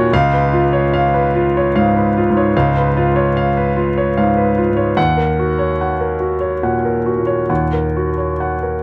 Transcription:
Already playing: A#2 F#4 A#4 C#5 F#5
0.13 C#2 F5
0.33 B4
0.53 F4
0.73 C#5
0.94 F5
1.14 B4
1.35 F4
1.57 C#5
1.76 G#2 F5
1.96 B4
2.17 F4
2.30 G#2
2.37 C#5
2.56 C#2 F5
2.77 B4
2.97 F4
3.16 C#5
3.37 F5
3.57 B4
3.77 F4
3.98 C#5
4.17 G#2 F5
4.37 B4
4.58 F4
4.70 G#2
4.77 C#5
4.97 D#2 F#5
5.17 A#4
5.39 F#4
5.59 C#5
5.81 F#5
6.00 A#4
6.20 F#4
6.41 C#5
6.63 A#2 F#5
6.85 A#4
7.06 F#4
7.19 A#2
7.27 C#5
7.49 D#2 F#5
7.73 A#4
7.97 F#4
8.18 C#5
8.40 F#5
8.63 A#4

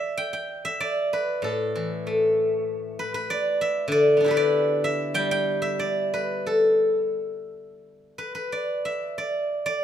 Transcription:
Already playing: B4 D5 E5
0.17 G5
0.33 G5
0.65 E5
0.80 D5
1.13 B4
1.42 A2 A4
1.76 E3
2.07 A3
2.99 B4
3.14 B4
3.30 D5
3.61 E5
3.88 D3 D5
4.17 B3 D4
4.24 E4 G4 A4
4.31 B4
4.37 D5
4.84 E5
5.14 G3 G5
5.31 G5
5.62 E5
5.79 D5
6.14 B4
6.46 A4
8.18 B4
8.35 B4
8.52 D5
8.85 E5
9.18 D5
9.66 D5

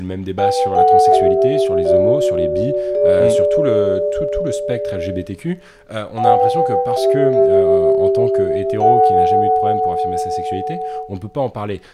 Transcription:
0.38 B4 G5
0.75 A4 F#5
1.12 G4 E5
1.85 F#4 D5
2.95 G#4 D5
6.17 F#5
6.24 B4 G5
6.96 G4 E5
7.33 G4 E5
8.80 A4 F#5

